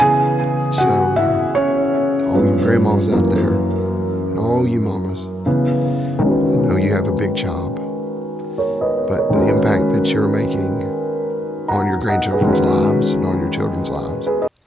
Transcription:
0.00 C#3 E3 B3 G#4 G#5
0.78 F#4 F#5
1.16 E4 E5
1.55 C#4 C#5
2.34 G2 F3 B3
3.12 F#2 E3 A#3
5.46 C#3 E3 B3
6.19 D#3 G#3
6.25 C#4 F#4
6.30 B4
8.58 A#4 C#5
8.81 B4 D#5
9.18 A#4 C#5
9.30 D#3 G#3
9.36 C#4 F#4
9.42 A#4
9.48 B4
11.68 F#5 A#5
12.09 D#5 F#5
12.32 G#4 B4
12.41 D#3 G#3
12.47 C#4 F#4
12.52 B4
14.27 G#4 B4
14.42 B4 D#5

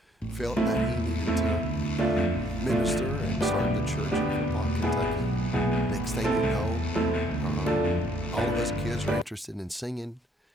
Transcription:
0.21 A1, high conga, long guiro
0.56 A3 C4 E4, high conga, short guiro
0.74 C2, high conga, short guiro
0.92 E2, long guiro
1.10 high conga
1.27 E2 A3 C4 E4, high conga, short guiro
1.45 short guiro
1.63 D2, high conga, long guiro
1.98 A3 D4 F4, high conga, short guiro
2.16 F2, high conga, short guiro
2.34 A1, long guiro
2.52 high conga
2.69 A1 A3 D4 F4, high conga, low conga, short guiro
2.87 low conga, short guiro
3.05 G1, high conga, long guiro
3.23 high conga
3.41 B3 D4 G4, high conga, short guiro
3.58 B1, high conga, short guiro
3.77 D2, long guiro
3.94 high conga
4.11 D2 B3 D4 G4, high conga, short guiro
4.30 short guiro
4.47 E1, high conga, long guiro
4.65 high conga
4.82 B3 E4 G#4, high conga, short guiro
5.01 G#1, short guiro
5.18 B1, long guiro
5.36 high conga
5.53 B1 B3 E4 G#4, high conga, low conga, short guiro
5.72 short guiro
5.89 A1, high conga, long guiro
6.24 C4 E4 A4, high conga, short guiro
6.42 C2, short guiro
6.60 E2, long guiro
6.78 high conga
6.95 E2 C4 E4 A4, high conga, short guiro
7.14 short guiro
7.31 D2, high conga, long guiro
7.49 high conga
7.66 D4 F4 A4, high conga, short guiro
7.84 F2, short guiro
8.02 A1, long guiro
8.19 high conga
8.37 A1 D4 F4 B4, high conga, low conga, short guiro
8.55 short guiro
8.72 G1, high conga, long guiro
9.07 D4 G4 B4, high conga, short guiro

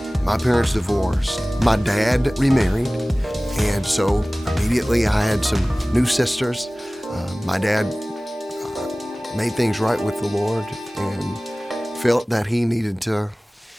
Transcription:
Already playing: A#3 D#4 G4 F5
0.04 closed hi-hat, tambourine
0.15 D#2 A#3 D#4 G4 D5, kick, closed hi-hat, tambourine
0.29 snare, tambourine
0.39 open hi-hat, tambourine
0.53 D#2 A#3 D#4 G4 D#5, closed hi-hat, tambourine
0.64 kick, snare, clap, closed hi-hat
0.78 closed hi-hat, tambourine
0.89 C2 A#3 D#4 F4 C5, closed hi-hat, open hi-hat, tambourine
1.03 closed hi-hat, tambourine
1.13 kick, closed hi-hat, tambourine
1.27 A#3 D#4 F4 D5, snare, tambourine
1.38 G1, cross-stick, closed hi-hat, open hi-hat, tambourine
1.52 closed hi-hat, tambourine
1.62 A#3 D#4 F4 D5, kick, snare, clap, closed hi-hat, tambourine
1.76 C2, tambourine
1.87 A#3 D#4 F4 F5, snare, closed hi-hat, open hi-hat, tambourine
2.01 closed hi-hat, tambourine
2.11 F1 A3 D#4 G4 D5, kick, closed hi-hat, tambourine
2.26 tambourine
2.36 closed hi-hat, open hi-hat, tambourine
2.50 F1 A3 D#4 G4 D#5, closed hi-hat, tambourine
2.61 kick, snare, clap, closed hi-hat, tambourine
2.75 tambourine
2.85 A#2 A3 D#4 G4 C5, snare, closed hi-hat, open hi-hat, tambourine
2.99 snare, closed hi-hat, tambourine
3.10 kick, closed hi-hat, tambourine
3.24 A#3 D4 A4 C5, tambourine
3.34 F1, closed hi-hat, open hi-hat, tambourine
3.49 snare, closed hi-hat, tambourine
3.59 A#3 D4 A4 C5, kick, snare, clap, closed hi-hat, tambourine
3.73 A#1, snare, tambourine
3.83 A#3 D#4 G4 F5, closed hi-hat, open hi-hat, tambourine
3.98 closed hi-hat, tambourine
4.08 D#2 A#3 D#4 G4 D5, kick, closed hi-hat, tambourine
4.22 snare, tambourine
4.33 snare, closed hi-hat, open hi-hat, tambourine
4.47 D#2 A#3 D#4 G4 D#5, snare, closed hi-hat, tambourine
4.57 kick, snare, clap, closed hi-hat, tambourine
4.72 cross-stick, closed hi-hat, tambourine
4.82 C2 A#3 D#4 F4 C5, closed hi-hat, open hi-hat, tambourine
4.96 closed hi-hat, tambourine
5.07 kick, snare, closed hi-hat, tambourine
5.14 snare, closed hi-hat
5.21 A#3 D#4 F4 D5, snare, clap, closed hi-hat, tambourine
5.26 snare, closed hi-hat
5.31 C2, cross-stick, closed hi-hat, open hi-hat, tambourine
5.45 A#3 D#4 F4 D#5, closed hi-hat, tambourine
5.55 kick, snare, clap, closed hi-hat, tambourine
5.70 C2 A#3 D#4 F4 D5, kick, tambourine
5.80 snare, closed hi-hat, open hi-hat, tambourine
5.95 closed hi-hat, tambourine
6.05 A3 D#4 F4 G4 D5 A5, closed hi-hat, tambourine
6.19 tambourine
6.30 closed hi-hat, tambourine
6.44 closed hi-hat, tambourine
6.54 closed hi-hat, tambourine
6.68 tambourine
6.79 snare, closed hi-hat, tambourine
6.93 snare, closed hi-hat, tambourine
7.03 A#3 D4 A4 C5, closed hi-hat, tambourine
7.17 tambourine
7.28 closed hi-hat, tambourine
7.42 snare, closed hi-hat, tambourine
7.52 closed hi-hat, tambourine
7.67 snare, tambourine
7.76 A#3 D#4 G4 D5, cross-stick, snare, closed hi-hat, tambourine
7.91 closed hi-hat, tambourine
8.02 closed hi-hat, tambourine
8.16 snare, tambourine
8.26 open hi-hat, tambourine
8.41 closed hi-hat, tambourine
8.50 closed hi-hat, tambourine
8.65 closed hi-hat, tambourine
8.75 C4 D#4 F4 A#4 D5, closed hi-hat, tambourine
8.90 closed hi-hat, tambourine
9.00 closed hi-hat, tambourine
9.14 snare, tambourine
9.24 cross-stick, closed hi-hat, tambourine
9.39 closed hi-hat, tambourine
9.49 closed hi-hat, tambourine
9.63 tambourine
9.73 snare, closed hi-hat, tambourine
9.87 closed hi-hat, tambourine
9.98 A3 D#4 F4 G4 D5, closed hi-hat, tambourine
10.13 tambourine
10.23 closed hi-hat, tambourine
10.37 closed hi-hat, tambourine
10.48 closed hi-hat, tambourine
10.62 tambourine
10.72 snare, closed hi-hat, tambourine
10.86 snare, closed hi-hat, tambourine
10.96 A#3 D4 A4 C5, closed hi-hat, tambourine
11.11 tambourine
11.21 closed hi-hat, tambourine
11.36 snare, closed hi-hat, tambourine
11.46 closed hi-hat, tambourine
11.60 snare, tambourine
11.71 A#3 D#4 G4 D5, cross-stick, snare, closed hi-hat, tambourine
11.85 closed hi-hat, tambourine
11.95 closed hi-hat, tambourine
12.09 snare, tambourine
12.20 open hi-hat, tambourine

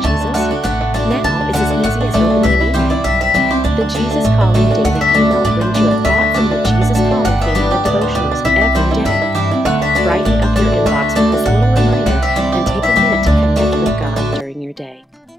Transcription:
0.04 D2 D3 A3 A5
0.21 D4
0.34 D3 A3 D4 F#4 F#5
0.51 D4 F#4
0.64 A1 A2 D4 F#5
0.81 A3
0.94 D3 A3 D4 F#4 D5
1.11 D4 F#4
1.24 D2 D3 D4 A5
1.41 D4
1.53 D3 A3 D4 F#4 F#5
1.71 D4
1.84 A1 A2 A3 F#5
2.01 D4
2.14 B1 D3 A3 D4 F#4 D5
2.30 D4
2.43 C2 C3 E3 E5
2.61 E4
2.74 E3 G3 C4 E4 G4 C5
2.90 C4 E4 D5
3.04 B1 G2 G3 E5
3.21 C4 E5
3.34 C2 E3 G3 C4 E4
3.51 C4 E4 G4 C5
3.64 D2 D3 D4 D5
3.81 D4
3.94 D3 A3 D4 F#4
4.11 D4
4.24 A1 A2 A3
4.41 D4
4.54 D3 A3 D4 F#4
4.71 D4 F#4
4.84 D2 D3 A3 F#5
5.01 D4 E5
5.14 D3 A3 D4 F#4 D5
5.31 D4 F#4
5.44 A1 A2 D4 D5
5.61 D4 C5
5.74 D3 A3 D4 F#4 D5
5.91 D4 F#4
6.04 D2 D3 A3 E5
6.21 D4
6.34 D3 A3 D4 F#4 D5
6.51 D4
6.65 A1 A2 D4 F#5
6.81 D4
6.95 D3 A3 D4 F#4
7.11 D4
7.25 G1 G2 G3 F#5
7.41 B3 E5
7.55 G3 B3 D4 G4 D5
7.71 D4 G4
7.85 D2 A2 B3 D5
8.01 D4 C5
8.15 B2 G4 D5
8.31 D4
8.45 C2 C3 E4 E5
8.61 G4
8.75 E3 G3 C4 E4 C5
8.91 E4
9.05 G2 G3 E5
9.22 E4
9.35 E3 G3 C4 E4 G4
9.51 C4 E4
9.65 D2 D3 A3 F#5
9.81 D4 E5
9.95 D3 A3 D4 F#4 D5
10.12 D4
10.25 A1 A2 D4 D5
10.42 D4 C5
10.56 D3 A3 D4 F#4 D5
10.72 D4
10.85 D2 D3 A3 E5
11.02 D4
11.15 D3 A3 D4 F#4 D5
11.32 D4 F#4
11.46 A1 A2 D4 F#5
11.62 D4
11.76 D3 A3 D4 F#4
11.92 D4
12.06 C2 C3 G3 F#5
12.22 C4 E5
12.36 E3 G3 C4 E4 D5
12.52 G4
12.66 B1 G2 C4 D5
12.82 E4 E5
12.96 C2 E3 G3 C4 E4 G4
13.13 E4
13.26 D2 D3 D4 D5
13.43 D4
13.56 D3 A3 D4 F#4
13.73 D4
13.86 A1 A2 A3
14.02 D4
14.16 D3 A3 D4 F#4
14.32 D4 F#4

